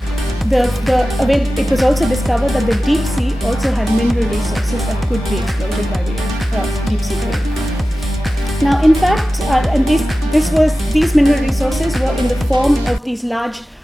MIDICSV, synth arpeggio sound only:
0, 0, Header, 1, 2, 480
1, 0, Start_track
1, 0, Key_signature, -2, "minor"
1, 0, Tempo, 461538
1, 1386, Time_signature, 4, 2, 24, 8
1, 13500, End_track
2, 0, Start_track
2, 0, Title_t, "Synth arpeggio sound"
2, 0, Program_c, 0, 84
2, 68, Note_on_c, 0, 62, 101
2, 149, Note_off_c, 0, 62, 0
2, 185, Note_on_c, 0, 63, 76
2, 241, Note_off_c, 0, 63, 0
2, 309, Note_on_c, 0, 53, 76
2, 341, Note_off_c, 0, 53, 0
2, 666, Note_on_c, 0, 55, 74
2, 721, Note_off_c, 0, 55, 0
2, 906, Note_on_c, 0, 55, 85
2, 961, Note_off_c, 0, 55, 0
2, 1028, Note_on_c, 0, 55, 77
2, 1082, Note_off_c, 0, 55, 0
2, 1146, Note_on_c, 0, 67, 78
2, 1180, Note_off_c, 0, 67, 0
2, 1268, Note_on_c, 0, 58, 76
2, 1300, Note_off_c, 0, 58, 0
2, 1386, Note_on_c, 0, 55, 84
2, 1441, Note_off_c, 0, 55, 0
2, 1507, Note_on_c, 0, 62, 101
2, 1588, Note_off_c, 0, 62, 0
2, 1626, Note_on_c, 0, 63, 80
2, 1682, Note_off_c, 0, 63, 0
2, 1747, Note_on_c, 0, 53, 77
2, 1780, Note_off_c, 0, 53, 0
2, 2106, Note_on_c, 0, 55, 78
2, 2161, Note_off_c, 0, 55, 0
2, 2346, Note_on_c, 0, 55, 88
2, 2401, Note_off_c, 0, 55, 0
2, 2467, Note_on_c, 0, 55, 77
2, 2521, Note_off_c, 0, 55, 0
2, 2585, Note_on_c, 0, 67, 75
2, 2619, Note_off_c, 0, 67, 0
2, 2707, Note_on_c, 0, 58, 77
2, 2740, Note_off_c, 0, 58, 0
2, 2825, Note_on_c, 0, 55, 83
2, 2881, Note_off_c, 0, 55, 0
2, 2946, Note_on_c, 0, 62, 103
2, 3028, Note_off_c, 0, 62, 0
2, 3065, Note_on_c, 0, 63, 79
2, 3121, Note_off_c, 0, 63, 0
2, 3186, Note_on_c, 0, 53, 75
2, 3219, Note_off_c, 0, 53, 0
2, 3545, Note_on_c, 0, 55, 78
2, 3601, Note_off_c, 0, 55, 0
2, 3784, Note_on_c, 0, 55, 84
2, 3841, Note_off_c, 0, 55, 0
2, 3906, Note_on_c, 0, 55, 76
2, 3961, Note_off_c, 0, 55, 0
2, 4025, Note_on_c, 0, 67, 75
2, 4059, Note_off_c, 0, 67, 0
2, 4147, Note_on_c, 0, 58, 77
2, 4180, Note_off_c, 0, 58, 0
2, 4265, Note_on_c, 0, 55, 86
2, 4321, Note_off_c, 0, 55, 0
2, 4387, Note_on_c, 0, 62, 101
2, 4468, Note_off_c, 0, 62, 0
2, 4505, Note_on_c, 0, 63, 76
2, 4561, Note_off_c, 0, 63, 0
2, 4627, Note_on_c, 0, 53, 74
2, 4660, Note_off_c, 0, 53, 0
2, 4986, Note_on_c, 0, 55, 81
2, 5041, Note_off_c, 0, 55, 0
2, 5226, Note_on_c, 0, 55, 87
2, 5281, Note_off_c, 0, 55, 0
2, 5348, Note_on_c, 0, 55, 75
2, 5402, Note_off_c, 0, 55, 0
2, 5467, Note_on_c, 0, 67, 80
2, 5500, Note_off_c, 0, 67, 0
2, 5589, Note_on_c, 0, 58, 77
2, 5620, Note_off_c, 0, 58, 0
2, 5707, Note_on_c, 0, 55, 85
2, 5762, Note_off_c, 0, 55, 0
2, 5827, Note_on_c, 0, 62, 99
2, 5908, Note_off_c, 0, 62, 0
2, 5946, Note_on_c, 0, 63, 78
2, 6002, Note_off_c, 0, 63, 0
2, 6067, Note_on_c, 0, 53, 77
2, 6100, Note_off_c, 0, 53, 0
2, 6426, Note_on_c, 0, 57, 77
2, 6482, Note_off_c, 0, 57, 0
2, 6666, Note_on_c, 0, 55, 83
2, 6721, Note_off_c, 0, 55, 0
2, 6787, Note_on_c, 0, 55, 78
2, 6841, Note_off_c, 0, 55, 0
2, 6904, Note_on_c, 0, 67, 104
2, 6961, Note_off_c, 0, 67, 0
2, 7026, Note_on_c, 0, 55, 75
2, 7059, Note_off_c, 0, 55, 0
2, 7145, Note_on_c, 0, 55, 85
2, 7201, Note_off_c, 0, 55, 0
2, 7266, Note_on_c, 0, 55, 75
2, 7321, Note_off_c, 0, 55, 0
2, 7385, Note_on_c, 0, 67, 81
2, 7419, Note_off_c, 0, 67, 0
2, 7507, Note_on_c, 0, 58, 78
2, 7540, Note_off_c, 0, 58, 0
2, 7625, Note_on_c, 0, 55, 84
2, 7681, Note_off_c, 0, 55, 0
2, 7746, Note_on_c, 0, 62, 104
2, 7828, Note_off_c, 0, 62, 0
2, 7865, Note_on_c, 0, 63, 78
2, 7921, Note_off_c, 0, 63, 0
2, 7987, Note_on_c, 0, 53, 77
2, 8020, Note_off_c, 0, 53, 0
2, 8346, Note_on_c, 0, 55, 77
2, 8401, Note_off_c, 0, 55, 0
2, 8586, Note_on_c, 0, 55, 82
2, 8641, Note_off_c, 0, 55, 0
2, 8707, Note_on_c, 0, 55, 76
2, 8761, Note_off_c, 0, 55, 0
2, 8826, Note_on_c, 0, 67, 81
2, 8860, Note_off_c, 0, 67, 0
2, 8948, Note_on_c, 0, 58, 78
2, 8980, Note_off_c, 0, 58, 0
2, 9066, Note_on_c, 0, 55, 89
2, 9121, Note_off_c, 0, 55, 0
2, 9188, Note_on_c, 0, 62, 101
2, 9268, Note_off_c, 0, 62, 0
2, 9307, Note_on_c, 0, 63, 78
2, 9362, Note_off_c, 0, 63, 0
2, 9427, Note_on_c, 0, 53, 76
2, 9460, Note_off_c, 0, 53, 0
2, 9786, Note_on_c, 0, 55, 76
2, 9841, Note_off_c, 0, 55, 0
2, 10027, Note_on_c, 0, 55, 87
2, 10082, Note_off_c, 0, 55, 0
2, 10148, Note_on_c, 0, 55, 78
2, 10202, Note_off_c, 0, 55, 0
2, 10266, Note_on_c, 0, 67, 78
2, 10299, Note_off_c, 0, 67, 0
2, 10389, Note_on_c, 0, 58, 76
2, 10421, Note_off_c, 0, 58, 0
2, 10508, Note_on_c, 0, 55, 84
2, 10562, Note_off_c, 0, 55, 0
2, 10628, Note_on_c, 0, 62, 106
2, 10708, Note_off_c, 0, 62, 0
2, 10747, Note_on_c, 0, 63, 80
2, 10802, Note_off_c, 0, 63, 0
2, 10869, Note_on_c, 0, 53, 78
2, 10901, Note_off_c, 0, 53, 0
2, 11226, Note_on_c, 0, 55, 80
2, 11282, Note_off_c, 0, 55, 0
2, 11468, Note_on_c, 0, 55, 83
2, 11522, Note_off_c, 0, 55, 0
2, 11589, Note_on_c, 0, 55, 78
2, 11642, Note_off_c, 0, 55, 0
2, 11706, Note_on_c, 0, 67, 75
2, 11739, Note_off_c, 0, 67, 0
2, 11828, Note_on_c, 0, 58, 79
2, 11860, Note_off_c, 0, 58, 0
2, 11946, Note_on_c, 0, 55, 86
2, 12002, Note_off_c, 0, 55, 0
2, 12068, Note_on_c, 0, 62, 104
2, 12148, Note_off_c, 0, 62, 0
2, 12188, Note_on_c, 0, 63, 76
2, 12242, Note_off_c, 0, 63, 0
2, 12309, Note_on_c, 0, 53, 78
2, 12341, Note_off_c, 0, 53, 0
2, 12668, Note_on_c, 0, 55, 81
2, 12722, Note_off_c, 0, 55, 0
2, 12907, Note_on_c, 0, 55, 86
2, 12962, Note_off_c, 0, 55, 0
2, 13028, Note_on_c, 0, 55, 78
2, 13082, Note_off_c, 0, 55, 0
2, 13147, Note_on_c, 0, 67, 78
2, 13180, Note_off_c, 0, 67, 0
2, 13268, Note_on_c, 0, 58, 77
2, 13300, Note_off_c, 0, 58, 0
2, 13387, Note_on_c, 0, 55, 85
2, 13442, Note_off_c, 0, 55, 0
2, 13500, End_track
0, 0, End_of_file